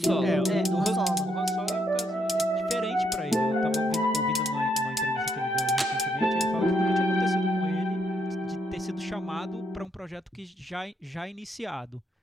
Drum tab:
HH |x---x-x-x-xx--x-|x--x--xx--x---x-|x---x-x-x-xx--x-|x--x--xx--x---x-|
CP |----------------|----------------|----------------|--------x-------|

HH |----------------|----------------|
CP |----------------|----------------|